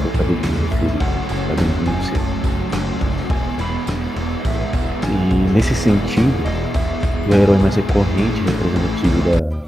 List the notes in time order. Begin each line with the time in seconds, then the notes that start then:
Already playing: A2 E3 A3 C#4 E4 A4 C#5 B5
0.13 A1 A2 E3 A3 C#4 E4, kick, tambourine, crash
0.42 C#2 A2 E3 A3 C#4 E4, snare, tambourine, crash
0.71 A1 A3 C#4 E4 E5, kick, tambourine, crash
0.87 snare
0.99 F#1 F#2 C#3 F#3 A3 C#4 F#4 F#5 A5 E6, kick, tambourine, crash
1.28 F#1 A3 C#4 F#4, tambourine, crash
1.57 F#1 F#3 A3 C#4 F#4, snare, tambourine, crash
1.85 F#1 A3 C#4 F#4 G#5, tambourine, crash
2.14 F#1 F#3 A3 C#4 F#4 A5, kick, tambourine, crash
2.43 F#1 F#2 C#3 F#3 A3 C#4 F#4, kick, snare, tambourine, crash
2.71 F#1 F#2 C#3 F#3 A3 C#4 F#4, snare, tambourine, crash
3.00 F#1 A3 C#4 F#4, kick, crash
3.17 snare
3.28 E1 E2 B2 E3 G#3 B3 E4 G#4 E5 G#5 B5, kick, tambourine, crash
3.58 E1 G#3 B3 E4 B5, tambourine, crash
3.86 E1 E3 G#3 B3 E4, snare, tambourine, crash
4.15 E1 G#3 B3 E4, tambourine, crash
4.44 A1 E3 G#3 B3 E4 E5, kick, tambourine, crash
4.72 E1 E2 B2 E3 G#3 B3 E4, kick, snare, tambourine, crash
5.01 A1 E2 B2 E3 G#3 B3 E4 G#5, snare, tambourine, crash
5.29 E1 G#3 B3 E4, kick, tambourine, crash
5.46 snare
5.58 E1 E2 B2 E3 G#3 B3 E4 D#6, kick, tambourine, crash
5.87 E1 G#3 B3 E4, tambourine, crash
6.16 E1 E3 G#3 B3 E4, snare, tambourine, crash
6.44 E1 G#3 B3 E4 D#5, tambourine, crash
6.73 E1 E3 G#3 B3 E4 E5, kick, tambourine, crash
7.02 E1 E2 B2 E3 G#3 B3 E4, kick, snare, tambourine, crash
7.30 E1 E2 B2 E3 G#3 B3 E4 G#5, snare, tambourine, crash
7.59 B1 G#3 B3 E4, kick, tambourine, crash
7.87 A1 A2 E3 A3 C#4 E4 A4 C#5 E6, kick, tambourine, crash
7.91 A3
8.16 A1 A3 C#4 E4, tambourine, crash
8.45 A1 E3 A3 C#4 E4, snare, tambourine, crash
8.74 A1 A3 C#4 E4, tambourine, crash
9.03 C#2 A2 E3 A3 C#4 E4, kick, tambourine, crash
9.31 A1 A2 E3 A3 C#4 E4, kick, snare, tambourine, crash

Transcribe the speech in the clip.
que eu acabei de me referir, da denúncia. É... E nesse sentido, o herói mais recorrente representativo da